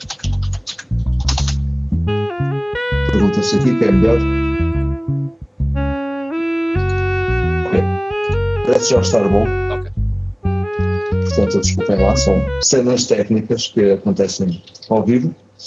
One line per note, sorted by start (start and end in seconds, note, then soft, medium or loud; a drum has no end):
0.05 muted fingered electric bass stroke soft
0.24 0.53 F#1 loud
0.91 1.04 A#1 medium
1.06 1.22 B1 medium
1.24 1.38 C2 medium
1.39 1.86 C#2 loud
1.92 2.05 E2 medium
2.07 2.23 G#2 medium
2.07 2.32 G#4 loud
2.30 2.53 F4 medium
2.40 2.57 C#3 medium
2.52 2.74 G#4 medium
2.73 3.21 B4 loud
2.73 muted fingered electric bass stroke soft
2.92 3.22 C#2 medium
3.20 3.66 G#4 loud
3.59 3.72 C#3 medium
3.65 5.32 E4 loud
3.92 4.06 C2 medium
4.07 4.53 C#2 loud
4.59 4.73 E2 medium
4.75 4.91 C#2 loud
5.08 5.25 C#3 loud
5.42 muted fingered electric bass stroke soft
5.60 5.90 C#2 medium
5.76 6.33 C#4 medium
6.31 6.77 E4 medium
6.76 7.22 F#1 loud
6.76 7.78 F#4 loud
7.28 7.41 A#1 medium
7.43 7.60 E2 medium
7.76 7.93 F#2 loud
7.76 8.12 G4 loud
8.10 8.35 G#4 loud
8.10 muted fingered electric bass stroke soft
8.29 8.59 F#1 medium
8.33 8.58 A#4 loud
8.56 8.78 G#4 loud
8.79 9.13 A#4 medium
8.96 9.09 F#2 medium
9.11 9.47 G#4 loud
9.30 9.45 F1 medium
9.45 9.91 F#1 loud
9.45 9.79 F#4 medium
9.97 10.12 G#1 medium
10.12 10.28 F#1 medium
10.44 10.62 F#2 loud
10.44 10.65 G4 medium
10.63 11.13 G#4 medium
10.79 10.95 F#2 medium
11.12 11.31 F#2 loud
11.12 11.30 A#4 medium
11.30 11.44 E2 medium
11.30 11.44 C#5 medium
11.46 11.61 A#4 medium
11.64 11.77 F#2 loud
11.80 11.88 A#4 medium
11.98 12.13 C2 medium
11.98 12.49 C#5 loud
12.13 12.59 C#2 medium
12.47 12.63 B4 medium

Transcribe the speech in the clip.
Pergunta-se aqui quem é melhor. Ok. Parece já estar bom. Portanto, desculpem lá, são cenas técnicas que acontecem ao vivo.